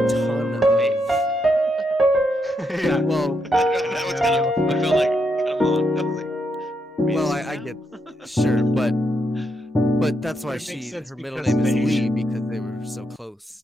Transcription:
Already playing: A#2 C#4 C5
0.62 C#5
1.09 F5
1.44 D#5
2.00 C#5
2.15 C5
2.83 D#3 F#3 C#4
3.52 A#4 F#5
4.21 A#4 F5
4.56 D#3 F#3 C#4
4.91 F#4 D#5
5.60 D#3 F#3 C#4 A#4
6.98 D#3 F#3 C#4
8.37 B2 A3 D4
9.75 B2 A3 D4
11.46 B2 A3 D4

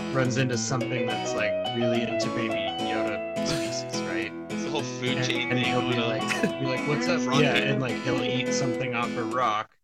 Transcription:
Already playing: E2 E3 G#3 B3
0.00 E4
0.13 B3 E4
0.25 G#2
0.53 A2
0.81 B2 C#5
0.98 B4
1.08 F#3 B3 D#4 F#4 F#5
1.25 F#4 D#5
1.29 D#4
1.38 F#2
1.65 B2 F#5
1.81 D#5
1.93 A2 E5
2.10 E5
2.21 E3 A3 C#4 E4 C#5
2.39 C#4 E4 C#5
2.50 E2 E5
2.67 F#5
2.79 E3 A3 C#4 E4
2.96 E5
3.07 E2
3.36 E3 G#3 B3 E4
3.54 B3 E4
3.65 B2
3.93 E3 G#3 B3 E4
4.10 B3 E4
4.22 E2
4.50 E3 G#3 B3 E4
4.67 B3 E4
4.79 B2
5.06 E3 G#3 B3 E4
5.24 B3 E4
5.35 E2 C#4
5.52 B3
5.63 E3 G#3 B3 E4 F#4
5.81 B3 E4
5.92 B2 E4
6.19 E3 G#3 B3 E4 F#4
6.37 B3 E4
6.49 E2
6.65 E4
6.75 E3 G#3 B3 C#4 E4
6.92 B3 E4
7.06 B2
7.33 E3 G#3 B3 E4
7.49 G#3
7.61 E2
7.89 E3 G#3 B3 E4
8.07 C#4
8.17 B2 B3
8.35 B3
8.46 E3 G#3 B3 E4
8.63 B3 E4
8.74 E2
9.03 E3 G#3 B3 E4
9.20 B3 E4
9.31 F#2

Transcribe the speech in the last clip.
runs into something that's like really into Baby Yoda species, right? It's the whole food And, chain and thing he'll going be on. like, be like, "What's up?" Frog yeah, people. and like he'll eat something off a rock,